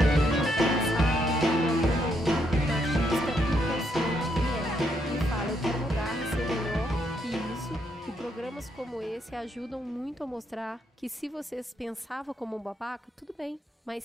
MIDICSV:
0, 0, Header, 1, 7, 480
1, 0, Start_track
1, 0, Tempo, 421941
1, 180, Time_signature, 4, 2, 24, 8
1, 15632, End_track
2, 0, Start_track
2, 0, Title_t, "Lead electric guitar"
2, 0, Program_c, 0, 29
2, 41, Note_on_c, 0, 78, 73
2, 186, Note_off_c, 0, 78, 0
2, 198, Note_on_c, 0, 76, 85
2, 344, Note_off_c, 0, 76, 0
2, 354, Note_on_c, 0, 73, 83
2, 502, Note_off_c, 0, 73, 0
2, 522, Note_on_c, 0, 69, 90
2, 1905, Note_off_c, 0, 69, 0
2, 3067, Note_on_c, 0, 83, 91
2, 3216, Note_off_c, 0, 83, 0
2, 3228, Note_on_c, 0, 79, 77
2, 3388, Note_off_c, 0, 79, 0
2, 3388, Note_on_c, 0, 76, 84
2, 3537, Note_off_c, 0, 76, 0
2, 3551, Note_on_c, 0, 74, 90
2, 3698, Note_off_c, 0, 74, 0
2, 3722, Note_on_c, 0, 76, 76
2, 3864, Note_off_c, 0, 76, 0
2, 3880, Note_on_c, 0, 74, 87
2, 4023, Note_off_c, 0, 74, 0
2, 4048, Note_on_c, 0, 71, 91
2, 5427, Note_off_c, 0, 71, 0
2, 6910, Note_on_c, 0, 83, 99
2, 7057, Note_off_c, 0, 83, 0
2, 7072, Note_on_c, 0, 79, 81
2, 7218, Note_off_c, 0, 79, 0
2, 7234, Note_on_c, 0, 74, 79
2, 7379, Note_off_c, 0, 74, 0
2, 7400, Note_on_c, 0, 74, 85
2, 7530, Note_off_c, 0, 74, 0
2, 7543, Note_on_c, 0, 74, 93
2, 7693, Note_off_c, 0, 74, 0
2, 7725, Note_on_c, 0, 74, 83
2, 7864, Note_off_c, 0, 74, 0
2, 7877, Note_on_c, 0, 71, 100
2, 9262, Note_off_c, 0, 71, 0
2, 9628, Note_on_c, 0, 85, 106
2, 9792, Note_off_c, 0, 85, 0
2, 9792, Note_on_c, 0, 83, 80
2, 9938, Note_off_c, 0, 83, 0
2, 9962, Note_on_c, 0, 85, 83
2, 10090, Note_off_c, 0, 85, 0
2, 10095, Note_on_c, 0, 83, 80
2, 10249, Note_off_c, 0, 83, 0
2, 10262, Note_on_c, 0, 80, 93
2, 10421, Note_off_c, 0, 80, 0
2, 10421, Note_on_c, 0, 78, 85
2, 10572, Note_off_c, 0, 78, 0
2, 10583, Note_on_c, 0, 80, 83
2, 10733, Note_off_c, 0, 80, 0
2, 10743, Note_on_c, 0, 79, 98
2, 11204, Note_off_c, 0, 79, 0
2, 12182, Note_on_c, 0, 85, 102
2, 12333, Note_off_c, 0, 85, 0
2, 12514, Note_on_c, 0, 85, 84
2, 12660, Note_off_c, 0, 85, 0
2, 12680, Note_on_c, 0, 83, 82
2, 12832, Note_off_c, 0, 83, 0
2, 12832, Note_on_c, 0, 85, 68
2, 12991, Note_off_c, 0, 85, 0
2, 12991, Note_on_c, 0, 83, 83
2, 13138, Note_off_c, 0, 83, 0
2, 13169, Note_on_c, 0, 80, 82
2, 13329, Note_off_c, 0, 80, 0
2, 13329, Note_on_c, 0, 78, 91
2, 13567, Note_off_c, 0, 78, 0
2, 15632, End_track
3, 0, Start_track
3, 0, Title_t, "Overdriven electric guitar"
3, 0, Program_c, 1, 29
3, 2, Note_on_c, 1, 50, 110
3, 474, Note_off_c, 1, 50, 0
3, 651, Note_on_c, 1, 45, 100
3, 945, Note_off_c, 1, 45, 0
3, 959, Note_on_c, 1, 45, 76
3, 1120, Note_off_c, 1, 45, 0
3, 1120, Note_on_c, 1, 51, 102
3, 1603, Note_off_c, 1, 51, 0
3, 1611, Note_on_c, 1, 52, 102
3, 2086, Note_on_c, 1, 40, 99
3, 2088, Note_off_c, 1, 52, 0
3, 2390, Note_off_c, 1, 40, 0
3, 2402, Note_on_c, 1, 40, 75
3, 2540, Note_off_c, 1, 40, 0
3, 2570, Note_on_c, 1, 40, 67
3, 2819, Note_off_c, 1, 40, 0
3, 2867, Note_on_c, 1, 50, 107
3, 3345, Note_off_c, 1, 50, 0
3, 3355, Note_on_c, 1, 46, 103
3, 3525, Note_off_c, 1, 46, 0
3, 3525, Note_on_c, 1, 40, 77
3, 3777, Note_off_c, 1, 40, 0
3, 3832, Note_on_c, 1, 45, 105
3, 4308, Note_off_c, 1, 45, 0
3, 4497, Note_on_c, 1, 40, 98
3, 4786, Note_off_c, 1, 40, 0
3, 4799, Note_on_c, 1, 40, 81
3, 4938, Note_off_c, 1, 40, 0
3, 4966, Note_on_c, 1, 47, 103
3, 5444, Note_off_c, 1, 47, 0
3, 5457, Note_on_c, 1, 50, 99
3, 5924, Note_off_c, 1, 50, 0
3, 5928, Note_on_c, 1, 47, 94
3, 6216, Note_off_c, 1, 47, 0
3, 6230, Note_on_c, 1, 47, 70
3, 6373, Note_off_c, 1, 47, 0
3, 6402, Note_on_c, 1, 47, 67
3, 6654, Note_off_c, 1, 47, 0
3, 6721, Note_on_c, 1, 45, 106
3, 7192, Note_off_c, 1, 45, 0
3, 7199, Note_on_c, 1, 53, 94
3, 7366, Note_off_c, 1, 53, 0
3, 7379, Note_on_c, 1, 47, 67
3, 7622, Note_off_c, 1, 47, 0
3, 7675, Note_on_c, 1, 52, 100
3, 8149, Note_off_c, 1, 52, 0
3, 8323, Note_on_c, 1, 47, 97
3, 8620, Note_off_c, 1, 47, 0
3, 8634, Note_on_c, 1, 47, 77
3, 8774, Note_off_c, 1, 47, 0
3, 8795, Note_on_c, 1, 53, 107
3, 9277, Note_off_c, 1, 53, 0
3, 9282, Note_on_c, 1, 54, 101
3, 9762, Note_off_c, 1, 54, 0
3, 9771, Note_on_c, 1, 40, 103
3, 10061, Note_off_c, 1, 40, 0
3, 10074, Note_on_c, 1, 40, 72
3, 10215, Note_off_c, 1, 40, 0
3, 10247, Note_on_c, 1, 40, 74
3, 10497, Note_off_c, 1, 40, 0
3, 10551, Note_on_c, 1, 50, 112
3, 11027, Note_off_c, 1, 50, 0
3, 11037, Note_on_c, 1, 51, 104
3, 11205, Note_off_c, 1, 51, 0
3, 11210, Note_on_c, 1, 45, 66
3, 11459, Note_off_c, 1, 45, 0
3, 11519, Note_on_c, 1, 50, 106
3, 11991, Note_off_c, 1, 50, 0
3, 12166, Note_on_c, 1, 47, 101
3, 12462, Note_off_c, 1, 47, 0
3, 12476, Note_on_c, 1, 47, 80
3, 12616, Note_off_c, 1, 47, 0
3, 12642, Note_on_c, 1, 54, 105
3, 13123, Note_off_c, 1, 54, 0
3, 13124, Note_on_c, 1, 57, 100
3, 13604, Note_off_c, 1, 57, 0
3, 15632, End_track
4, 0, Start_track
4, 0, Title_t, "Fingered electric bass"
4, 0, Program_c, 2, 33
4, 4, Note_on_c, 2, 38, 95
4, 452, Note_off_c, 2, 38, 0
4, 659, Note_on_c, 2, 33, 82
4, 946, Note_off_c, 2, 33, 0
4, 963, Note_on_c, 2, 33, 77
4, 1124, Note_off_c, 2, 33, 0
4, 1130, Note_on_c, 2, 39, 96
4, 1580, Note_off_c, 2, 39, 0
4, 1614, Note_on_c, 2, 40, 92
4, 2061, Note_off_c, 2, 40, 0
4, 2083, Note_on_c, 2, 28, 95
4, 2376, Note_off_c, 2, 28, 0
4, 2397, Note_on_c, 2, 28, 77
4, 2559, Note_off_c, 2, 28, 0
4, 2565, Note_on_c, 2, 28, 77
4, 2857, Note_off_c, 2, 28, 0
4, 2874, Note_on_c, 2, 38, 92
4, 3325, Note_off_c, 2, 38, 0
4, 3359, Note_on_c, 2, 34, 89
4, 3511, Note_off_c, 2, 34, 0
4, 3518, Note_on_c, 2, 28, 75
4, 3812, Note_off_c, 2, 28, 0
4, 3832, Note_on_c, 2, 33, 97
4, 4283, Note_off_c, 2, 33, 0
4, 4480, Note_on_c, 2, 28, 92
4, 4773, Note_off_c, 2, 28, 0
4, 4797, Note_on_c, 2, 28, 73
4, 4955, Note_off_c, 2, 28, 0
4, 4962, Note_on_c, 2, 35, 93
4, 5413, Note_off_c, 2, 35, 0
4, 5437, Note_on_c, 2, 38, 90
4, 5890, Note_off_c, 2, 38, 0
4, 5920, Note_on_c, 2, 35, 92
4, 6213, Note_off_c, 2, 35, 0
4, 6234, Note_on_c, 2, 35, 72
4, 6396, Note_off_c, 2, 35, 0
4, 6404, Note_on_c, 2, 35, 74
4, 6695, Note_off_c, 2, 35, 0
4, 6714, Note_on_c, 2, 33, 98
4, 7164, Note_off_c, 2, 33, 0
4, 7194, Note_on_c, 2, 41, 98
4, 7357, Note_off_c, 2, 41, 0
4, 7371, Note_on_c, 2, 35, 79
4, 7658, Note_off_c, 2, 35, 0
4, 7674, Note_on_c, 2, 40, 92
4, 8124, Note_off_c, 2, 40, 0
4, 8322, Note_on_c, 2, 35, 86
4, 8614, Note_off_c, 2, 35, 0
4, 8634, Note_on_c, 2, 35, 80
4, 8796, Note_off_c, 2, 35, 0
4, 8811, Note_on_c, 2, 41, 97
4, 9258, Note_off_c, 2, 41, 0
4, 9292, Note_on_c, 2, 42, 91
4, 9739, Note_off_c, 2, 42, 0
4, 9774, Note_on_c, 2, 28, 93
4, 10061, Note_off_c, 2, 28, 0
4, 10077, Note_on_c, 2, 28, 74
4, 10239, Note_off_c, 2, 28, 0
4, 10249, Note_on_c, 2, 28, 72
4, 10538, Note_off_c, 2, 28, 0
4, 10556, Note_on_c, 2, 38, 89
4, 11005, Note_off_c, 2, 38, 0
4, 11038, Note_on_c, 2, 39, 93
4, 11199, Note_off_c, 2, 39, 0
4, 11220, Note_on_c, 2, 33, 79
4, 11504, Note_off_c, 2, 33, 0
4, 11517, Note_on_c, 2, 38, 93
4, 11966, Note_off_c, 2, 38, 0
4, 12179, Note_on_c, 2, 35, 96
4, 12464, Note_off_c, 2, 35, 0
4, 12494, Note_on_c, 2, 35, 77
4, 12648, Note_off_c, 2, 35, 0
4, 12664, Note_on_c, 2, 42, 93
4, 13106, Note_off_c, 2, 42, 0
4, 13138, Note_on_c, 2, 45, 85
4, 13583, Note_off_c, 2, 45, 0
4, 15632, End_track
5, 0, Start_track
5, 0, Title_t, "Muted fingered electric bass strokes"
5, 486, Note_on_c, 9, 29, 36
5, 600, Note_off_c, 9, 29, 0
5, 4319, Note_on_c, 9, 29, 37
5, 4433, Note_off_c, 9, 29, 0
5, 8162, Note_on_c, 9, 29, 39
5, 8276, Note_off_c, 9, 29, 0
5, 12009, Note_on_c, 9, 29, 38
5, 12123, Note_off_c, 9, 29, 0
5, 15632, End_track
6, 0, Start_track
6, 0, Title_t, "Muted overdriven electric guitar strokes"
6, 479, Note_on_c, 9, 29, 54
6, 592, Note_off_c, 9, 29, 0
6, 4318, Note_on_c, 9, 29, 54
6, 4432, Note_off_c, 9, 29, 0
6, 8158, Note_on_c, 9, 29, 51
6, 8272, Note_off_c, 9, 29, 0
6, 12000, Note_on_c, 9, 29, 59
6, 12113, Note_off_c, 9, 29, 0
6, 15632, End_track
7, 0, Start_track
7, 0, Title_t, "Drums"
7, 6, Note_on_c, 9, 36, 110
7, 9, Note_on_c, 9, 46, 59
7, 120, Note_off_c, 9, 36, 0
7, 123, Note_off_c, 9, 46, 0
7, 178, Note_on_c, 9, 36, 88
7, 183, Note_on_c, 9, 46, 77
7, 292, Note_off_c, 9, 36, 0
7, 297, Note_off_c, 9, 46, 0
7, 356, Note_on_c, 9, 38, 29
7, 470, Note_off_c, 9, 38, 0
7, 491, Note_on_c, 9, 46, 58
7, 605, Note_off_c, 9, 46, 0
7, 659, Note_on_c, 9, 46, 73
7, 678, Note_on_c, 9, 38, 107
7, 773, Note_off_c, 9, 46, 0
7, 792, Note_off_c, 9, 38, 0
7, 960, Note_on_c, 9, 46, 54
7, 1074, Note_off_c, 9, 46, 0
7, 1131, Note_on_c, 9, 36, 102
7, 1134, Note_on_c, 9, 46, 66
7, 1245, Note_off_c, 9, 36, 0
7, 1248, Note_off_c, 9, 46, 0
7, 1443, Note_on_c, 9, 46, 55
7, 1557, Note_off_c, 9, 46, 0
7, 1600, Note_on_c, 9, 46, 72
7, 1620, Note_on_c, 9, 38, 103
7, 1714, Note_off_c, 9, 46, 0
7, 1733, Note_off_c, 9, 38, 0
7, 1915, Note_on_c, 9, 46, 52
7, 2029, Note_off_c, 9, 46, 0
7, 2083, Note_on_c, 9, 46, 65
7, 2087, Note_on_c, 9, 36, 97
7, 2197, Note_off_c, 9, 46, 0
7, 2201, Note_off_c, 9, 36, 0
7, 2400, Note_on_c, 9, 46, 53
7, 2514, Note_off_c, 9, 46, 0
7, 2563, Note_on_c, 9, 46, 72
7, 2582, Note_on_c, 9, 38, 107
7, 2677, Note_off_c, 9, 46, 0
7, 2696, Note_off_c, 9, 38, 0
7, 2876, Note_on_c, 9, 36, 93
7, 2878, Note_on_c, 9, 46, 55
7, 2989, Note_off_c, 9, 36, 0
7, 2991, Note_off_c, 9, 46, 0
7, 3040, Note_on_c, 9, 46, 67
7, 3154, Note_off_c, 9, 46, 0
7, 3357, Note_on_c, 9, 36, 98
7, 3362, Note_on_c, 9, 46, 55
7, 3471, Note_off_c, 9, 36, 0
7, 3476, Note_off_c, 9, 46, 0
7, 3524, Note_on_c, 9, 46, 77
7, 3544, Note_on_c, 9, 38, 114
7, 3638, Note_off_c, 9, 46, 0
7, 3657, Note_off_c, 9, 38, 0
7, 3832, Note_on_c, 9, 46, 59
7, 3836, Note_on_c, 9, 36, 96
7, 3946, Note_off_c, 9, 46, 0
7, 3950, Note_off_c, 9, 36, 0
7, 4007, Note_on_c, 9, 46, 74
7, 4010, Note_on_c, 9, 36, 104
7, 4121, Note_off_c, 9, 46, 0
7, 4124, Note_off_c, 9, 36, 0
7, 4182, Note_on_c, 9, 38, 30
7, 4296, Note_off_c, 9, 38, 0
7, 4312, Note_on_c, 9, 46, 60
7, 4426, Note_off_c, 9, 46, 0
7, 4479, Note_on_c, 9, 46, 74
7, 4498, Note_on_c, 9, 38, 110
7, 4592, Note_off_c, 9, 46, 0
7, 4612, Note_off_c, 9, 38, 0
7, 4788, Note_on_c, 9, 46, 57
7, 4902, Note_off_c, 9, 46, 0
7, 4959, Note_on_c, 9, 46, 79
7, 4965, Note_on_c, 9, 36, 94
7, 5072, Note_off_c, 9, 46, 0
7, 5078, Note_off_c, 9, 36, 0
7, 5273, Note_on_c, 9, 46, 56
7, 5387, Note_off_c, 9, 46, 0
7, 5442, Note_on_c, 9, 46, 77
7, 5462, Note_on_c, 9, 38, 109
7, 5556, Note_off_c, 9, 46, 0
7, 5575, Note_off_c, 9, 38, 0
7, 5757, Note_on_c, 9, 46, 52
7, 5870, Note_off_c, 9, 46, 0
7, 5922, Note_on_c, 9, 46, 73
7, 5926, Note_on_c, 9, 36, 94
7, 6036, Note_off_c, 9, 46, 0
7, 6040, Note_off_c, 9, 36, 0
7, 6100, Note_on_c, 9, 38, 32
7, 6214, Note_off_c, 9, 38, 0
7, 6235, Note_on_c, 9, 46, 54
7, 6349, Note_off_c, 9, 46, 0
7, 6398, Note_on_c, 9, 46, 68
7, 6417, Note_on_c, 9, 38, 115
7, 6511, Note_off_c, 9, 46, 0
7, 6531, Note_off_c, 9, 38, 0
7, 6711, Note_on_c, 9, 46, 55
7, 6714, Note_on_c, 9, 36, 96
7, 6825, Note_off_c, 9, 46, 0
7, 6827, Note_off_c, 9, 36, 0
7, 6889, Note_on_c, 9, 46, 69
7, 7002, Note_off_c, 9, 46, 0
7, 7190, Note_on_c, 9, 46, 55
7, 7194, Note_on_c, 9, 36, 103
7, 7303, Note_off_c, 9, 46, 0
7, 7308, Note_off_c, 9, 36, 0
7, 7365, Note_on_c, 9, 46, 73
7, 7385, Note_on_c, 9, 38, 113
7, 7479, Note_off_c, 9, 46, 0
7, 7498, Note_off_c, 9, 38, 0
7, 7679, Note_on_c, 9, 36, 100
7, 7683, Note_on_c, 9, 46, 52
7, 7793, Note_off_c, 9, 36, 0
7, 7796, Note_off_c, 9, 46, 0
7, 7848, Note_on_c, 9, 46, 73
7, 7850, Note_on_c, 9, 36, 95
7, 7962, Note_off_c, 9, 46, 0
7, 7964, Note_off_c, 9, 36, 0
7, 8161, Note_on_c, 9, 46, 60
7, 8275, Note_off_c, 9, 46, 0
7, 8325, Note_on_c, 9, 46, 82
7, 8345, Note_on_c, 9, 38, 115
7, 8439, Note_off_c, 9, 46, 0
7, 8458, Note_off_c, 9, 38, 0
7, 8645, Note_on_c, 9, 46, 57
7, 8759, Note_off_c, 9, 46, 0
7, 8812, Note_on_c, 9, 36, 106
7, 8812, Note_on_c, 9, 46, 77
7, 8925, Note_off_c, 9, 36, 0
7, 8925, Note_off_c, 9, 46, 0
7, 9122, Note_on_c, 9, 46, 62
7, 9236, Note_off_c, 9, 46, 0
7, 9293, Note_on_c, 9, 46, 79
7, 9312, Note_on_c, 9, 38, 111
7, 9407, Note_off_c, 9, 46, 0
7, 9426, Note_off_c, 9, 38, 0
7, 9598, Note_on_c, 9, 46, 57
7, 9712, Note_off_c, 9, 46, 0
7, 9771, Note_on_c, 9, 36, 94
7, 9773, Note_on_c, 9, 46, 76
7, 9885, Note_off_c, 9, 36, 0
7, 9887, Note_off_c, 9, 46, 0
7, 9949, Note_on_c, 9, 38, 31
7, 10063, Note_off_c, 9, 38, 0
7, 10085, Note_on_c, 9, 46, 55
7, 10198, Note_off_c, 9, 46, 0
7, 10248, Note_on_c, 9, 46, 72
7, 10267, Note_on_c, 9, 38, 106
7, 10362, Note_off_c, 9, 46, 0
7, 10381, Note_off_c, 9, 38, 0
7, 10558, Note_on_c, 9, 46, 50
7, 10559, Note_on_c, 9, 36, 99
7, 10672, Note_off_c, 9, 46, 0
7, 10673, Note_off_c, 9, 36, 0
7, 10728, Note_on_c, 9, 46, 72
7, 10842, Note_off_c, 9, 46, 0
7, 11041, Note_on_c, 9, 36, 99
7, 11042, Note_on_c, 9, 46, 53
7, 11155, Note_off_c, 9, 36, 0
7, 11155, Note_off_c, 9, 46, 0
7, 11209, Note_on_c, 9, 46, 73
7, 11228, Note_on_c, 9, 38, 113
7, 11323, Note_off_c, 9, 46, 0
7, 11342, Note_off_c, 9, 38, 0
7, 11519, Note_on_c, 9, 36, 99
7, 11522, Note_on_c, 9, 46, 56
7, 11633, Note_off_c, 9, 36, 0
7, 11635, Note_off_c, 9, 46, 0
7, 11691, Note_on_c, 9, 36, 94
7, 11694, Note_on_c, 9, 46, 66
7, 11805, Note_off_c, 9, 36, 0
7, 11808, Note_off_c, 9, 46, 0
7, 11870, Note_on_c, 9, 38, 32
7, 11984, Note_off_c, 9, 38, 0
7, 12001, Note_on_c, 9, 46, 55
7, 12114, Note_off_c, 9, 46, 0
7, 12171, Note_on_c, 9, 46, 72
7, 12191, Note_on_c, 9, 38, 111
7, 12285, Note_off_c, 9, 46, 0
7, 12304, Note_off_c, 9, 38, 0
7, 12487, Note_on_c, 9, 46, 51
7, 12600, Note_off_c, 9, 46, 0
7, 12670, Note_on_c, 9, 38, 57
7, 12783, Note_off_c, 9, 38, 0
7, 12821, Note_on_c, 9, 38, 53
7, 12935, Note_off_c, 9, 38, 0
7, 12962, Note_on_c, 9, 48, 72
7, 13048, Note_off_c, 9, 48, 0
7, 13048, Note_on_c, 9, 48, 58
7, 13130, Note_on_c, 9, 47, 84
7, 13161, Note_off_c, 9, 48, 0
7, 13244, Note_off_c, 9, 47, 0
7, 13288, Note_on_c, 9, 45, 75
7, 13402, Note_off_c, 9, 45, 0
7, 13433, Note_on_c, 9, 43, 102
7, 13524, Note_off_c, 9, 43, 0
7, 13524, Note_on_c, 9, 43, 82
7, 13638, Note_off_c, 9, 43, 0
7, 15632, End_track
0, 0, End_of_file